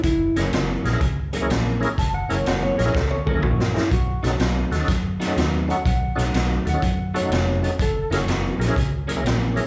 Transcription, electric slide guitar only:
0.04 0.35 E4 loud
1.99 2.14 A5 medium
2.14 2.30 F#5 medium
2.32 2.47 C#5 medium
2.48 2.63 F#5 medium
2.63 2.78 C#5 medium
2.80 2.95 C#5 medium
2.95 3.11 A4 medium
3.11 3.26 C#5 medium
3.27 3.42 A4 medium
3.43 3.59 F#4 medium
3.76 3.91 E4 medium
3.93 4.23 F#4 loud
5.71 5.86 F#5 medium
5.87 6.64 F#5 medium
6.69 7.14 F#5 medium
7.16 7.78 C#5 medium
7.82 8.12 A4 loud
8.13 9.06 F#4 medium

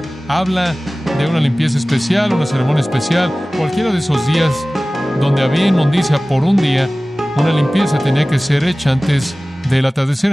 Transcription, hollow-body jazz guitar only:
1.07 1.25 D#3 medium
1.07 1.25 G3 medium
1.07 1.25 C#4 medium
1.07 1.25 F4 medium
2.31 3.07 G#3 medium
2.31 3.07 C4 medium
2.31 3.07 F#4 medium
2.31 2.92 A#4 medium
2.92 3.49 G#4 medium
3.53 4.10 F#4 medium
4.14 4.33 G#4 medium
4.35 4.74 C5 medium
4.75 5.52 G#4 medium
5.97 6.54 G#4 medium
6.58 7.15 F#4 medium
7.19 7.38 G#4 medium
7.39 7.79 C5 medium
7.79 8.56 G#4 medium

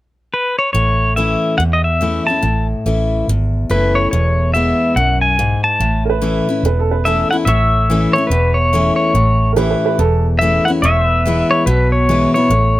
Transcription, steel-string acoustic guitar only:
0.75 1.56 A2 medium
1.17 1.58 E3 medium
1.17 1.58 A3 medium
1.17 1.59 C#4 medium
1.17 1.59 E4 medium
2.01 2.27 E3 medium
2.01 2.27 A3 medium
2.01 2.27 C#4 medium
2.01 2.27 E4 medium
2.28 2.44 C#4 soft
2.28 2.43 E4 soft
2.42 3.24 A2 medium
2.86 3.26 E3 soft
2.86 3.27 A3 medium
2.86 3.27 C#4 medium
2.86 3.27 E4 medium
3.29 4.10 E2 medium
3.69 4.10 E3 medium
3.69 4.11 A3 medium
3.69 4.11 C#4 medium
3.69 4.11 E4 medium
4.13 4.93 E2 medium
4.55 4.95 E3 medium
4.55 4.95 G#3 medium
4.55 4.95 B3 medium
4.55 4.96 E4 medium
4.97 5.37 F#2 medium
5.39 5.79 G#2 medium
5.80 6.61 A2 medium
6.21 6.47 E3 medium
6.21 6.47 A3 medium
6.21 6.47 C#4 medium
6.21 6.47 E4 medium
6.49 6.64 C#4 soft
6.49 6.63 E4 medium
7.05 7.31 E3 medium
7.05 7.31 A3 medium
7.05 7.31 C#4 medium
7.05 7.31 E4 medium
7.33 7.48 C#4 soft
7.33 7.47 E4 medium
7.47 8.28 A2 medium
7.90 8.15 E3 medium
7.90 8.16 A3 medium
7.90 8.16 C#4 medium
7.90 8.15 E4 medium
8.16 8.32 C#4 soft
8.16 8.31 E4 medium
8.31 9.12 E2 medium
8.73 9.13 E3 medium
8.73 9.14 A3 medium
8.73 9.14 C#4 medium
8.73 9.14 E4 medium
9.15 9.96 A2 medium
9.56 9.97 E3 medium
9.56 9.97 A3 medium
9.56 9.98 C#4 medium
9.56 9.98 E4 medium
9.99 10.80 E2 medium
10.41 10.66 E3 medium
10.41 10.67 A3 medium
10.41 10.67 C#4 medium
10.41 10.67 E4 medium
10.68 10.83 C#4 soft
10.68 10.82 E4 medium
10.84 11.64 E2 medium
11.26 11.65 E3 medium
11.26 11.66 G#3 medium
11.26 11.66 B3 medium
11.26 11.66 E4 medium
11.67 12.47 B2 medium
12.09 12.34 E3 medium
12.09 12.34 G#3 medium
12.09 12.35 B3 medium
12.09 12.34 E4 medium
12.36 12.51 B3 soft
12.36 12.50 E4 medium
12.51 12.79 A2 medium

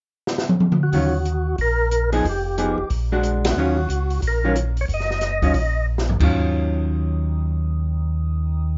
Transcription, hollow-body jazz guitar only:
0.94 1.12 D#3 soft
0.94 1.12 F#3 soft
0.94 1.13 C#4 medium
0.94 1.13 F4 soft
2.12 2.24 F3 medium
2.12 2.24 B3 medium
2.12 2.24 D#4 medium
2.12 2.24 G#4 medium
2.58 2.77 F3 soft
2.58 2.77 B3 soft
2.58 2.77 D#4 soft
2.58 2.77 G#4 medium
3.12 3.55 G#3 medium
3.12 3.55 D4 medium
3.12 3.55 F#4 medium
3.58 3.76 D#3 medium
3.58 3.76 F#3 medium
3.58 3.76 C#4 medium
3.58 3.77 F4 medium
4.44 4.55 D#3 medium
4.44 4.55 F#3 medium
4.44 4.55 C#4 medium
4.44 4.56 F4 medium
5.43 5.54 D#3 medium
5.43 5.54 F#3 medium
5.43 5.54 C#4 medium
5.43 5.54 F4 medium
6.20 8.78 D#3 soft
6.20 8.78 F#3 medium
6.20 8.78 C#4 medium
6.20 8.78 F4 medium

